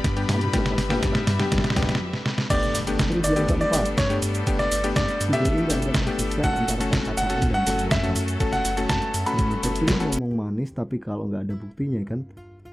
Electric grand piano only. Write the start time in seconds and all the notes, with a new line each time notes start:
Already playing: G3 B3 D4 G4
0.17 G3 B3 D4 G4
0.53 G3 B3 D4 G4
0.90 G3 B3 D4 G4
1.39 G3 B3 D4 G4
1.76 G3 B3 D4 G4
2.50 A3 B3 D4 G4
2.87 A3 B3 D4 G4
3.36 A3 B3 D4 G4
3.73 A3 B3 D4 G4
4.10 A3 B3 D4 G4
4.47 A3 B3 D4 G4
4.84 A3 B3 D4 G4
5.33 A3 B3 D4 G4
5.70 A3 B3 D4 G4
6.07 A3 B3 D4 G4
6.44 A3 C#4 F#4 A4
6.80 A3 C#4 F#4 A4
7.30 A3 C#4 F#4 A4
7.67 A3 C#4 F#4 A4
8.03 A3 C#4 F#4 A4
8.40 A3 C#4 F#4 A4
8.77 A3 C#4 F#4 A4
9.26 A3 C#4 F#4 A4
9.63 A3 C#4 F#4 A4
10.00 A3 C#4 F#4 A4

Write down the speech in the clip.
pantas dapatkan orang yang lebih baik dari dia. Terus yang keempat si doi nggak ada konsisten antara perkataan dan perbuatan. Nah percuma ngomong manis tapi kalau nggak ada buktinya kan?